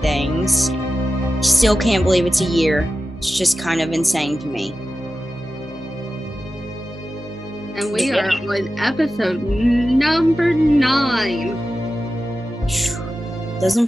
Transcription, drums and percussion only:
0.03 taiko
1.21 taiko low
1.61 taiko
2.00 taiko low-mid
2.39 taiko high
2.79 taiko low
3.18 taiko
9.48 taiko
10.66 taiko
12.62 taiko

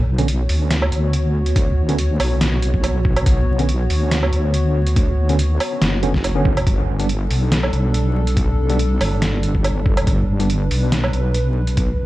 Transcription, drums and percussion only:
0.18 closed hi-hat
0.28 closed hi-hat
0.49 open hi-hat
0.71 snare, closed hi-hat
0.82 low woodblock
0.92 closed hi-hat
1.13 closed hi-hat
1.46 closed hi-hat
1.56 kick, closed hi-hat
1.89 closed hi-hat
1.98 closed hi-hat
2.20 open hi-hat, low woodblock
2.41 snare, closed hi-hat
2.62 closed hi-hat
2.74 kick
2.84 closed hi-hat, low woodblock
3.05 kick
3.16 closed hi-hat, low woodblock
3.26 kick, closed hi-hat
3.59 closed hi-hat
3.69 closed hi-hat
3.90 open hi-hat
4.11 snare, closed hi-hat
4.23 low woodblock
4.33 closed hi-hat
4.54 closed hi-hat
4.87 closed hi-hat
4.96 kick, closed hi-hat
5.29 closed hi-hat
5.39 closed hi-hat
5.60 open hi-hat, low woodblock
5.82 snare, closed hi-hat
6.03 closed hi-hat
6.14 kick, snare
6.24 closed hi-hat, low woodblock
6.45 kick
6.57 closed hi-hat, low woodblock
6.67 kick, closed hi-hat
7.00 closed hi-hat
7.09 closed hi-hat
7.30 open hi-hat
7.52 snare, closed hi-hat
7.63 low woodblock
7.73 closed hi-hat
7.94 closed hi-hat
8.27 closed hi-hat
8.37 kick, closed hi-hat
8.69 closed hi-hat
8.79 closed hi-hat
9.01 open hi-hat, low woodblock
9.22 snare, closed hi-hat
9.43 closed hi-hat
9.55 kick
9.64 closed hi-hat, low woodblock
9.86 kick
9.97 closed hi-hat, low woodblock
10.07 kick, closed hi-hat
10.40 closed hi-hat
10.50 closed hi-hat
10.71 open hi-hat
10.92 snare, closed hi-hat
11.04 low woodblock
11.13 closed hi-hat
11.34 closed hi-hat
11.67 closed hi-hat
11.77 kick, closed hi-hat

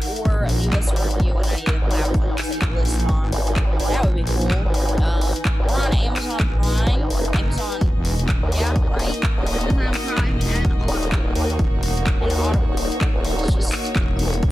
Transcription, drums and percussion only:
0.02 open hi-hat
0.16 closed hi-hat
0.25 kick, closed hi-hat
0.49 open hi-hat
0.63 closed hi-hat
0.73 kick, clap, closed hi-hat
0.96 open hi-hat
1.11 closed hi-hat
1.20 kick, closed hi-hat
1.43 open hi-hat
1.58 closed hi-hat
1.67 kick, clap, closed hi-hat
1.91 open hi-hat
2.05 closed hi-hat
2.14 kick, closed hi-hat
2.38 clap, open hi-hat
2.52 closed hi-hat
2.61 kick, clap, closed hi-hat
2.85 open hi-hat
3.00 closed hi-hat
3.09 kick, closed hi-hat
3.32 open hi-hat
3.47 closed hi-hat
3.56 kick, clap, closed hi-hat
3.80 open hi-hat
3.94 closed hi-hat
4.03 kick, closed hi-hat
4.27 open hi-hat
4.41 closed hi-hat
4.51 kick, clap, closed hi-hat
4.74 open hi-hat
4.89 closed hi-hat
4.98 kick, closed hi-hat
5.21 open hi-hat
5.36 closed hi-hat
5.45 kick, clap, closed hi-hat
5.69 open hi-hat
5.83 closed hi-hat
5.92 kick, closed hi-hat
6.16 clap, open hi-hat
6.30 closed hi-hat
6.39 kick, clap, closed hi-hat
6.63 open hi-hat
6.78 closed hi-hat
6.87 kick, closed hi-hat
7.10 open hi-hat
7.25 closed hi-hat
7.34 kick, clap, closed hi-hat
7.58 open hi-hat
7.72 closed hi-hat
7.81 kick, closed hi-hat
8.05 open hi-hat
8.19 closed hi-hat
8.28 kick, clap, closed hi-hat
8.52 open hi-hat
8.67 closed hi-hat
8.76 kick, closed hi-hat
8.99 open hi-hat
9.14 closed hi-hat
9.23 kick, clap, closed hi-hat
9.47 open hi-hat
9.61 closed hi-hat
9.70 kick, closed hi-hat
9.94 clap, open hi-hat
10.08 closed hi-hat
10.17 kick, clap, closed hi-hat
10.41 open hi-hat
10.56 closed hi-hat
10.65 kick, closed hi-hat
10.88 open hi-hat
11.03 closed hi-hat
11.12 kick, clap, closed hi-hat
11.35 open hi-hat
11.50 closed hi-hat
11.59 kick, closed hi-hat
11.83 open hi-hat
11.97 closed hi-hat
12.06 kick, clap, closed hi-hat
12.30 open hi-hat
12.45 closed hi-hat
12.54 kick, closed hi-hat
12.77 open hi-hat
12.92 closed hi-hat
13.01 kick, clap, closed hi-hat
13.25 open hi-hat
13.39 closed hi-hat
13.48 kick, closed hi-hat
13.72 clap, open hi-hat
13.86 closed hi-hat
13.95 kick, clap, closed hi-hat
14.19 open hi-hat
14.34 closed hi-hat
14.43 kick, closed hi-hat

